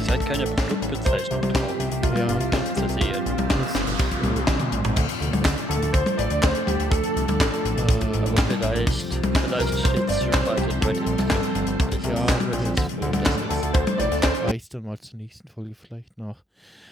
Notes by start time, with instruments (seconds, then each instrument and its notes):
Already playing: string machine F3 A3 D4 A4 E5
0.08 analog synth bass A1, grand piano A4, kick, closed hi-hat
0.20 kick, closed hi-hat
0.32 analog synth bass A1, grand piano A4, closed hi-hat
0.45 analog synth bass A1, closed hi-hat
0.58 analog synth bass A1, kick, snare, closed hi-hat
0.69 closed hi-hat, high tom
0.82 analog synth bass A1, closed hi-hat
0.94 analog synth bass A1, closed hi-hat
1.05 analog synth bass C2, string machine F3 G3 C4 G4 C5, grand piano C5, kick, closed hi-hat
1.19 closed hi-hat
1.31 analog synth bass C2, closed hi-hat
1.43 analog synth bass C2, closed hi-hat, high tom
1.54 analog synth bass C2, grand piano G4, kick, snare, closed hi-hat
1.68 closed hi-hat
1.80 analog synth bass C2, closed hi-hat
1.92 analog synth bass C2, closed hi-hat
2.03 analog synth bass C2, grand piano F4, kick, closed hi-hat
2.16 closed hi-hat, high tom
2.28 analog synth bass G1, closed hi-hat
2.40 analog synth bass C2, closed hi-hat
2.52 analog synth bass C2, kick, snare, closed hi-hat
2.66 closed hi-hat
2.76 analog synth bass C2, grand piano G4, closed hi-hat, high tom
2.89 analog synth bass C2, closed hi-hat
3.00 analog synth bass C2, grand piano F4, kick, closed hi-hat, noise sweep
3.14 closed hi-hat
3.26 analog synth bass A#1, closed hi-hat
3.38 analog synth bass C2, closed hi-hat, high tom
3.50 analog synth bass G1, kick, snare, closed hi-hat
3.63 closed hi-hat
3.75 analog synth bass G1, snare, closed hi-hat
3.87 analog synth bass G1, closed hi-hat
3.99 analog synth bass C2, kick, closed hi-hat
4.11 kick, closed hi-hat
4.23 analog synth bass C2, closed hi-hat, high tom
4.36 analog synth bass C2, closed hi-hat
4.47 analog synth bass A#1, kick, snare, closed hi-hat, mid tom
4.59 closed hi-hat, mid tom
4.72 analog synth bass A#1, closed hi-hat
4.84 analog synth bass A#1, closed hi-hat, mid tom
4.96 analog synth bass D2, string machine F3 A3 D4 A4 D5, kick, closed hi-hat, crash
5.09 closed hi-hat
5.21 analog synth bass D2, closed hi-hat
5.33 analog synth bass D2, closed hi-hat, high tom
5.45 analog synth bass D2, kick, snare, clap, closed hi-hat
5.58 closed hi-hat
5.68 analog synth bass D2, grand piano A4, closed hi-hat
5.82 analog synth bass D2, closed hi-hat
5.93 analog synth bass D2, grand piano C5, kick, closed hi-hat
6.06 closed hi-hat, high tom
6.17 analog synth bass A1, grand piano D5, closed hi-hat
6.30 analog synth bass D2, closed hi-hat
6.42 analog synth bass D2, grand piano C5, kick, snare, clap, closed hi-hat
6.55 closed hi-hat
6.66 analog synth bass D2, grand piano G4, closed hi-hat, high tom
6.80 analog synth bass D2, closed hi-hat
6.90 analog synth bass D2, grand piano A4, kick, closed hi-hat
7.03 closed hi-hat
7.16 analog synth bass C2, closed hi-hat
7.28 analog synth bass D2, closed hi-hat, high tom
7.39 analog synth bass A1, grand piano A4, kick, snare, clap, closed hi-hat
7.53 closed hi-hat
7.65 analog synth bass A1, closed hi-hat
7.77 analog synth bass A1, closed hi-hat
7.89 analog synth bass A1, kick, closed hi-hat
8.01 kick, closed hi-hat
8.13 analog synth bass A1, closed hi-hat
8.26 analog synth bass A1, closed hi-hat
8.37 analog synth bass A1, kick, snare, clap, closed hi-hat
8.50 closed hi-hat, high tom
8.62 analog synth bass A1, closed hi-hat
8.75 analog synth bass A1, closed hi-hat
8.87 analog synth bass C2, string machine G3 C4 G4 C5, kick, closed hi-hat
8.99 closed hi-hat
9.12 analog synth bass C2, closed hi-hat
9.24 analog synth bass C2, closed hi-hat, high tom
9.35 analog synth bass C2, kick, snare, clap, closed hi-hat
9.48 closed hi-hat
9.58 analog synth bass C2, grand piano A#4, closed hi-hat
9.72 analog synth bass C2, closed hi-hat
9.83 analog synth bass C2, grand piano C5, kick, closed hi-hat
9.96 closed hi-hat, high tom
10.08 analog synth bass G1, grand piano D5, closed hi-hat
10.21 analog synth bass C2, closed hi-hat
10.32 analog synth bass C2, grand piano C5, kick, snare, clap, closed hi-hat
10.45 closed hi-hat
10.56 analog synth bass C2, grand piano G4, closed hi-hat, high tom
10.70 analog synth bass C2, closed hi-hat
10.81 analog synth bass C2, grand piano A4, kick, closed hi-hat
10.95 closed hi-hat
11.06 analog synth bass A#1, closed hi-hat
11.18 analog synth bass C2, closed hi-hat, high tom
11.30 analog synth bass G1, grand piano A4, kick, snare, clap, closed hi-hat
11.43 closed hi-hat
11.55 analog synth bass G1, closed hi-hat
11.67 analog synth bass G1, closed hi-hat
11.80 analog synth bass C2, kick, closed hi-hat
11.91 kick, closed hi-hat
12.04 analog synth bass C2, closed hi-hat
12.16 analog synth bass C2, closed hi-hat
12.29 analog synth bass A#1, kick, snare, clap, closed hi-hat
12.40 closed hi-hat, high tom
12.53 analog synth bass A#1, closed hi-hat
12.65 analog synth bass A#1, closed hi-hat
12.77 analog synth bass D2, string machine A3 D4 A4 D5, kick, closed hi-hat
12.89 closed hi-hat
13.02 analog synth bass D2, closed hi-hat
13.13 analog synth bass D2, closed hi-hat, high tom
13.26 analog synth bass D2, kick, snare, clap, closed hi-hat
13.38 closed hi-hat
13.49 analog synth bass D2, grand piano A4, closed hi-hat
13.63 analog synth bass D2, closed hi-hat
13.73 analog synth bass D2, grand piano C5, kick, closed hi-hat
13.87 closed hi-hat, high tom
13.98 analog synth bass A1, grand piano D5, closed hi-hat
14.12 analog synth bass D2, closed hi-hat
14.22 analog synth bass D2, grand piano C5, kick, snare, clap, closed hi-hat
14.35 closed hi-hat
14.46 analog synth bass D2, grand piano G4, high tom